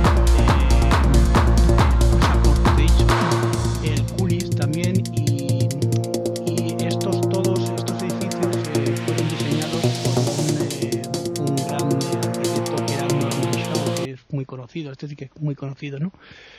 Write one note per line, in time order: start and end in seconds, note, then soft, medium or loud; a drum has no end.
0.00 3.52 A#2 medium
0.00 3.52 F3 medium
0.05 0.16 A#2 medium
0.05 kick loud
0.05 clap loud
0.05 closed hi-hat medium
0.17 0.26 A#2 medium
0.17 closed hi-hat medium
0.27 0.38 A#1 medium
0.27 open hi-hat loud
0.27 ride medium
0.38 0.49 A#1 medium
0.38 0.47 A#2 medium
0.38 closed hi-hat medium
0.49 0.59 A#2 medium
0.49 kick loud
0.49 clap loud
0.49 closed hi-hat medium
0.49 mid tom medium
0.60 closed hi-hat medium
0.70 0.81 A#1 loud
0.70 0.81 A#2 medium
0.70 open hi-hat medium
0.70 ride medium
0.82 0.92 A#1 medium
0.82 0.92 A#2 medium
0.82 closed hi-hat medium
0.92 kick loud
0.92 clap loud
0.92 closed hi-hat medium
1.04 1.13 A#2 medium
1.04 closed hi-hat medium
1.04 mid tom medium
1.14 1.25 A#1 loud
1.14 1.25 A#2 medium
1.14 open hi-hat loud
1.14 ride medium
1.25 1.36 A#1 medium
1.25 closed hi-hat medium
1.36 1.46 A#2 medium
1.36 kick loud
1.36 clap loud
1.36 closed hi-hat medium
1.47 1.57 A#2 medium
1.47 closed hi-hat medium
1.57 1.68 A#1 loud
1.57 open hi-hat medium
1.57 mid tom medium
1.57 ride medium
1.69 1.79 A#1 medium
1.69 1.78 A#2 medium
1.69 closed hi-hat medium
1.79 1.90 A#2 medium
1.79 kick loud
1.79 clap loud
1.79 closed hi-hat loud
1.91 closed hi-hat medium
2.01 2.12 A#1 loud
2.01 2.11 A#2 medium
2.01 open hi-hat loud
2.01 ride medium
2.12 2.23 A#1 medium
2.12 2.22 A#2 medium
2.12 closed hi-hat medium
2.12 mid tom medium
2.23 kick loud
2.23 clap loud
2.23 closed hi-hat medium
2.34 2.43 A#2 medium
2.34 closed hi-hat medium
2.44 2.55 A#1 loud
2.44 2.55 A#2 medium
2.44 open hi-hat medium
2.44 ride medium
2.56 2.66 A#1 medium
2.56 closed hi-hat medium
2.66 2.76 A#2 medium
2.66 kick loud
2.66 clap loud
2.66 closed hi-hat loud
2.66 mid tom medium
2.78 2.87 A#2 medium
2.78 closed hi-hat medium
2.88 2.99 A#1 loud
2.88 open hi-hat loud
2.88 ride medium
2.99 3.10 A#1 medium
2.99 3.08 A#2 medium
2.99 closed hi-hat medium
3.10 3.20 A#2 medium
3.10 clap loud
3.10 closed hi-hat loud
3.21 closed hi-hat medium
3.21 mid tom medium
3.31 3.41 A#2 medium
3.31 open hi-hat medium
3.31 ride medium
3.43 3.52 A#2 medium
3.43 closed hi-hat medium
3.53 3.63 A#2 medium
3.53 10.48 A#2 medium
3.53 10.48 F3 medium
3.53 closed hi-hat medium
3.53 crash medium
3.53 impact medium
3.65 3.74 A#2 medium
3.65 closed hi-hat medium
3.75 closed hi-hat medium
3.86 3.95 A#2 medium
3.86 closed hi-hat medium
3.97 4.07 A#2 medium
3.97 closed hi-hat medium
4.08 closed hi-hat medium
4.18 4.29 A#2 medium
4.18 closed hi-hat medium
4.30 4.39 A#2 medium
4.30 closed hi-hat medium
4.40 closed hi-hat medium
4.52 4.61 A#2 medium
4.52 closed hi-hat medium
4.62 4.73 A#2 medium
4.62 closed hi-hat medium
4.73 closed hi-hat medium
4.84 4.94 A#2 medium
4.84 closed hi-hat medium
4.95 5.05 A#2 medium
4.95 closed hi-hat medium
5.05 closed hi-hat medium
5.17 5.26 A#2 medium
5.17 closed hi-hat medium
5.27 5.38 A#2 medium
5.27 closed hi-hat medium
5.39 closed hi-hat medium
5.49 5.59 A#2 medium
5.49 closed hi-hat medium
5.60 5.70 A#2 medium
5.60 closed hi-hat medium
5.71 closed hi-hat medium
5.82 5.91 A#2 medium
5.82 closed hi-hat medium
5.92 6.03 A#2 medium
5.92 closed hi-hat medium
6.04 closed hi-hat medium
6.14 6.24 A#2 medium
6.14 closed hi-hat medium
6.26 6.35 A#2 medium
6.26 closed hi-hat medium
6.36 closed hi-hat medium
6.47 6.56 A#2 medium
6.47 closed hi-hat medium
6.58 6.68 A#2 medium
6.58 closed hi-hat medium
6.69 closed hi-hat medium
6.79 6.89 A#2 medium
6.79 closed hi-hat medium
6.91 7.00 A#2 medium
6.91 closed hi-hat medium
7.01 closed hi-hat medium
7.01 riser medium
7.12 7.22 A#2 medium
7.12 closed hi-hat medium
7.23 7.34 A#2 medium
7.23 closed hi-hat medium
7.34 closed hi-hat medium
7.45 7.55 A#2 medium
7.45 closed hi-hat medium
7.56 7.66 A#2 medium
7.56 closed hi-hat medium
7.66 closed hi-hat medium
7.78 7.87 A#2 medium
7.78 closed hi-hat medium
7.88 7.99 A#2 medium
7.88 closed hi-hat medium
7.99 closed hi-hat medium
8.10 8.20 A#2 medium
8.10 closed hi-hat medium
8.21 8.31 A#2 medium
8.21 closed hi-hat medium
8.31 closed hi-hat medium
8.43 8.52 A#2 medium
8.43 closed hi-hat medium
8.53 8.64 A#2 medium
8.53 closed hi-hat medium
8.65 closed hi-hat medium
8.75 8.85 A#2 medium
8.75 closed hi-hat medium
8.86 8.96 A#2 medium
8.86 closed hi-hat soft
8.97 closed hi-hat medium
9.08 9.17 A#2 medium
9.08 closed hi-hat medium
9.18 9.29 A#2 medium
9.18 closed hi-hat medium
9.30 closed hi-hat medium
9.40 9.50 A#2 medium
9.40 closed hi-hat medium
9.51 9.61 A#2 medium
9.51 closed hi-hat soft
9.62 closed hi-hat medium
9.73 9.83 A#2 medium
9.73 closed hi-hat soft
9.84 9.91 B2 loud
9.84 closed hi-hat medium
9.95 closed hi-hat soft
10.05 10.10 B2 medium
10.05 closed hi-hat medium
10.17 10.23 B2 loud
10.17 closed hi-hat medium
10.27 10.37 A#2 loud
10.27 closed hi-hat medium
10.38 10.42 A#2 medium
10.38 closed hi-hat medium
10.49 10.59 A#2 medium
10.49 14.05 A#2 medium
10.49 14.05 F3 medium
10.49 closed hi-hat medium
10.49 riser medium
10.60 10.70 A#2 medium
10.60 closed hi-hat medium
10.60 mid tom medium
10.70 open hi-hat loud
10.82 10.91 A#2 medium
10.82 closed hi-hat medium
10.92 11.03 A#2 medium
10.92 closed hi-hat medium
11.04 closed hi-hat medium
11.14 11.24 A#2 medium
11.14 open hi-hat medium
11.14 mid tom medium
11.25 11.35 A#2 medium
11.25 closed hi-hat medium
11.36 closed hi-hat loud
11.47 11.56 A#2 medium
11.47 closed hi-hat medium
11.57 11.68 A#2 medium
11.57 open hi-hat loud
11.69 closed hi-hat medium
11.69 mid tom medium
11.79 11.89 A#2 medium
11.79 closed hi-hat loud
11.91 12.00 A#2 medium
11.91 closed hi-hat medium
12.01 open hi-hat medium
12.12 12.22 A#2 medium
12.12 closed hi-hat medium
12.23 12.33 A#2 medium
12.23 closed hi-hat loud
12.23 mid tom medium
12.34 closed hi-hat medium
12.44 12.55 A#2 medium
12.44 open hi-hat loud
12.56 12.65 A#2 medium
12.56 closed hi-hat medium
12.66 closed hi-hat medium
12.78 12.87 A#2 medium
12.78 closed hi-hat medium
12.78 mid tom medium
12.88 12.99 A#2 medium
12.88 open hi-hat medium
12.99 closed hi-hat medium
13.10 13.20 A#2 medium
13.10 closed hi-hat loud
13.21 13.31 A#2 medium
13.21 closed hi-hat medium
13.31 open hi-hat loud
13.31 mid tom medium
13.43 13.52 A#2 medium
13.43 closed hi-hat medium
13.53 13.64 A#2 medium
13.53 closed hi-hat medium
13.65 closed hi-hat medium
13.75 13.85 A#2 medium
13.75 open hi-hat loud
13.86 13.96 A#2 medium
13.86 closed hi-hat medium
13.86 mid tom medium
13.97 closed hi-hat loud